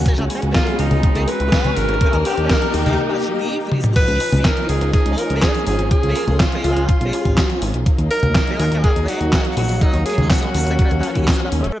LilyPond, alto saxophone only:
\new Staff \with { instrumentName = "Alto saxophone" } { \time 4/4 \key des \mixolydian \tempo 4 = 123 r4 f'8 ees'4 ces''4 bes'8~ | bes'8 g'8 bes'8 g'8 r2 | ces''4 bes'8 aes'8 aes'8 bes'8 aes'8 aes'8 | aes'4 f'8 f'2 r8 |
r8 bes'4 bes'8 aes'8 ges'4 ges'8 | ees'8 aes'8 ges'2~ ges'8 r8 | }